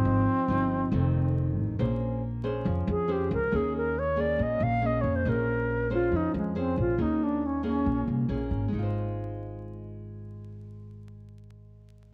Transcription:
<<
  \new Staff \with { instrumentName = "Alto flute" } { \time 4/4 \key aes \major \tempo 4 = 138 c'2. r4 | r2 r8 aes'8 g'8 bes'8 | aes'8 bes'8 des''8 d''8 ees''8 f''8 \tuplet 3/2 { ees''8 des''8 c''8 } | bes'4. f'8 ees'8 aes8 c'8 f'8 |
ees'8 d'8 des'8 des'4 r4. | r1 | r1 | }
  \new Staff \with { instrumentName = "Nylon-string guitar" } { \time 4/4 \key aes \major << { <f c' ees'>4 <f c' ees'>4 <ees a c'>2 | <des' aes' c''>4 r8 <des' aes' c''>4. <des' aes' c''>8 r8 | <bes des' aes'>4 r8 <bes des' aes'>4. <bes des' aes'>4 | <des' aes' c''>4. <des' aes' c''>4. <des' aes' c''>4 |
<bes des' aes'>4 r8 <bes des' aes'>4. <bes des' aes'>4 | <aes ees' f' c''>1~ | <aes ees' f' c''>1 | } \\ { r2 f,2 | bes2 f2 | ees2 bes,2 | bes2 f2 |
ees2 bes,2 | r1 | r1 | } >> }
  \new Staff \with { instrumentName = "Upright bass" } { \clef bass \time 4/4 \key aes \major aes,,8 r8 g,,4 f,,4. a,,8 | bes,,2 f,8 f,4 des,8 | ees,2 bes,,8 bes,,4 f,8 | bes,,2 f,8 f,4 bes,,8 |
ees,2 bes,,8 c,8 bes,,8 aes,,8 | aes,,1~ | aes,,1 | }
>>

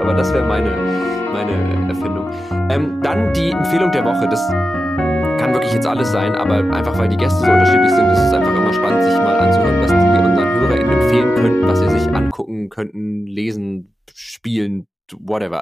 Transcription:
<<
  \new Staff \with { instrumentName = "Clarinet" } { \time 5/4 \key fis \major \tempo 4 = 122 ais'1 r4 | r4 cis''4 fis''4 eis''4 dis''4 | cis''2 b'4 ais'4. r8 | fis''4 eis''4 dis''4 eis''4. dis''8 |
eis''4 \tuplet 3/2 { dis''4 cis''8 cis''4 b'8 } ais'4. r8 | }
  \new Staff \with { instrumentName = "Vibraphone" } { \time 5/4 \key fis \major r1 r4 | r1 r4 | r1 r4 | fis'2. ais'2 |
eis'2 fis'2~ fis'8 r8 | }
  \new Staff \with { instrumentName = "Grand piano" } { \time 5/4 \key fis \major dis'8 dis'8 eis'8 cis'8 eis'8 dis'8 cis'8 cis'8 dis'8 eis'8 | eis'8 cis'8 eis'8 cis'8 dis'8 dis'8 cis'8 dis'8 eis'8 cis'8 | fis'8 dis'8 fis'8 cis'8 dis'8 dis'8 cis'8 dis'8 eis'8 dis'8 | eis'8 cis'8 eis'8 cis'8 dis'8 dis'8 cis'8 dis'8 eis'8 cis'8 |
eis'8 cis'8 eis'8 cis'8 dis'8 dis'8 cis'8 dis'8 eis'8 cis'8 | }
  \new Staff \with { instrumentName = "String section" } { \time 5/4 \key fis \major <ais eis' fis'>1~ <ais eis' fis'>4 | r1 r4 | r1 r4 | <fis ais ais'>1~ <fis ais ais'>4~ |
<fis ais ais'>1~ <fis ais ais'>4 | }
  \new Staff \with { instrumentName = "Tine electric piano" } { \clef bass \time 5/4 \key fis \major fis,16 fis16 cis,4 fis8 r4 fis,8 fis16 eis,4~ eis,16 | fis,8 r8. fis,16 cis,16 r16 fis2 fis,16 r16 eis,8 | dis,16 dis,16 dis8 r8 ais,16 r16 ais,16 gis,8 r16 fis,16 r16 dis,8 fis,8. eis,16 | fis,8 r8. fis,16 cis,16 r16 fis2 fis,16 r16 cis,8 |
fis,16 fis,16 fis8 r8 cis,16 r16 cis,16 ais,8 r16 ais,16 r16 fis,8 dis,8 cis,8 | }
>>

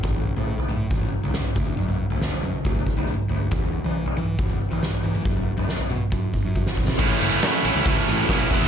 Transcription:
<<
  \new Staff \with { instrumentName = "Overdriven electric guitar" } { \time 4/4 \key a \major \tempo 4 = 138 r1 | r1 | r1 | r1 |
<a, e a cis' e'>8 <a cis' e'>8 <e a cis' e'>8 <a cis' e'>8 <a, e a cis' e'>4 <e a cis' e'>8 <e gis b e'>8 | }
  \new Staff \with { instrumentName = "Fingered electric bass" } { \clef bass \time 4/4 \key a \major a,,8. a,8 r16 a,8 a,,8 r16 cis,8 r16 d,8 | fis,8. d,8 r16 fis,16 r16 d,8 r16 d,8 r16 d,8 | e,8. e8 r16 e8 e,8 r16 e8 r16 e8 | fis,8. fis,8 r16 b,16 r16 fis,8 r16 fis,8 r16 b,,8 |
a,,8 fis,,8 r8 a,,16 cis,16 cis,8 a,,8 b,,8 e,,8 | }
  \new DrumStaff \with { instrumentName = "Drums" } \drummode { \time 4/4 <bd tomfh>16 tomfh8 tomfh16 r16 tomfh16 toml8 <bd tomfh>16 tomfh8 tomfh16 <sn toml>16 tomfh16 <bd tomfh>16 toml16 | tomfh16 tomfh8 tomfh16 sn16 tomfh8. <bd tomfh>16 tomfh16 bd16 tomfh16 toml8 tomfh8 | <bd tomfh>16 tomfh8 tomfh16 r16 tomfh16 toml8 <bd tomfh>16 tomfh8 tomfh16 <sn toml>16 tomfh16 tomfh16 toml16 | <bd tomfh>16 tomfh8 tomfh16 sn16 tomfh16 toml8 bd8 bd8 bd16 sn16 bd16 sn16 |
<cymc bd>16 sn16 cymr8 <cymr sn>8 cymr8 <bd cymr>16 sn16 cymr8 <bd cymr sn>8 <cymc bd>16 sn16 | }
>>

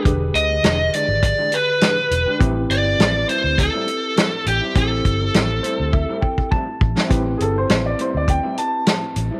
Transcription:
<<
  \new Staff \with { instrumentName = "Upright piano" } { \time 4/4 \key a \minor \tempo 4 = 102 r1 | r1 | r1 | r8 <gis' a'>16 c''8 d''16 c''16 d''16 g''8 a''4. | }
  \new Staff \with { instrumentName = "Lead electric guitar" } { \time 4/4 \key a \minor r8 dis''4 d''8 d''8 b'4. | r8 d''4 c''8 a'4. g'8 | a'2. r4 | r1 | }
  \new Staff \with { instrumentName = "Tine electric piano" } { \time 4/4 \key a \minor << { r1 | r1 | r4. c''8 e''8 g''8 a''4 | r1 | } \\ { <d g' gis' b'>1 | <c' e' g' b'>1 | <c' e' g' c''>1 | <c' e' g' b'>1 | } >> }
  \new Staff \with { instrumentName = "Clean electric guitar" } { \time 4/4 \key a \minor r4 <e gis d' g'>16 r16 <e gis d' g'>16 r8 <e gis d' g'>16 r8 <e gis d' g'>16 r8 <gis d' g'>16 | <a, g c' e'>16 r8. <a, g c' e'>16 r16 <a, g c' e'>16 r8 <a, g c' e'>16 r8 <a, g c' e'>16 r8 <g c' e'>16 | r4 <a, g c' e'>16 r16 <a, g c' e'>16 r8 <a, g c' e'>16 r8 <a, g c' e'>16 r8 <g c' e'>16 | <a, g c' e'>16 r8. <a, g c' e'>16 r16 <a, g c' e'>16 r8 <a, g c' e'>16 r8 <a, g c' e'>16 r8 <g c' e'>16 | }
  \new Staff \with { instrumentName = "Fingered electric bass" } { \clef bass \time 4/4 \key a \minor e,,8 d,8 e,,8 r16 gis,,8 r4 r16 e,,16 r16 | a,,8 g,,8 a,,8 r16 d,8 r4 r16 a,,16 r16 | a,,8 g,,8 a,,8 r16 d,8 r4 r16 a,,16 r16 | a,,8 g,,8 a,,8 r16 d,8 r4 r16 a,,16 r16 | }
  \new DrumStaff \with { instrumentName = "Drums" } \drummode { \time 4/4 <hh bd>8 hh8 <hh sn>8 hh8 <hh bd>8 hh8 <hh sn>8 hh8 | <hh bd>8 hh8 <hh sn>8 hh8 <hh bd>8 hh8 <hh sn>8 hh8 | <hh bd>8 <hh bd>8 <hh sn>8 hh8 bd8 bd16 bd16 bd8 bd16 sn16 | <hh bd>8 hh8 <hh sn>8 hh8 <hh bd>8 hh8 <hh sn>8 hh8 | }
>>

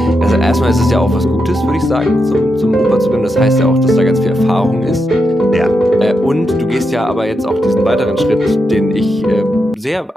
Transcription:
<<
  \new Staff \with { instrumentName = "Felt piano" } { \time 3/4 \key d \mixolydian \tempo 4 = 111 c''16 b''16 g'16 b''16 a''16 b''16 g'16 a'16 g'16 b''16 g''16 b''16 | r8 g'8 a'8. c''16 b'4 | c''4 a'2 | r8 a'8 b'16 a'16 g'16 b'16 a'4 |
g'4.~ g'16 a'16 b'16 c''16 d''16 c''16 | b'16 a'16 g'8 a'4 b'4 | }
  \new Staff \with { instrumentName = "Felt piano" } { \time 3/4 \key d \mixolydian \tuplet 3/2 { e,8 g8 c'8 b,8 c'8 g8 c'4 c'8 } | d8 a8 g'8 a8 g8 g'8 | c8 c'8 a8 c'8 a8 c'8 | e8 b8 g8 b8 g8 b8 |
e8 c'8 g'8 c'8 g8 g'8 | d8 a8 g8 a8 g8 a8 | }
>>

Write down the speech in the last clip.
also erstmal ist es ja auch was Gutes, würde ich sagen, zum, zum Opa zu werden. Das heißt ja auch, dass da ganz viel Erfahrung ist. Ja. Äh, und du gehst ja aber jetzt auch diesen weiteren Schritt, den ich äh, sehr